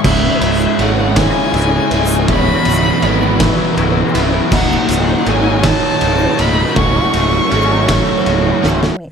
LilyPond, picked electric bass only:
\new Staff \with { instrumentName = "Picked electric bass" } { \clef bass \time 6/8 \key cis \minor \tempo 4. = 54 cis,,8 cis,,8 gis,,4 cis,,8 cis,,8 | cis,,8 cis,,8 gis,,4 cis,,8 cis,,8 | cis,,8 cis,,8 gis,,4 cis,,8 cis,,8 | cis,,8 cis,,8 gis,,4 cis,,8 cis,,8 | }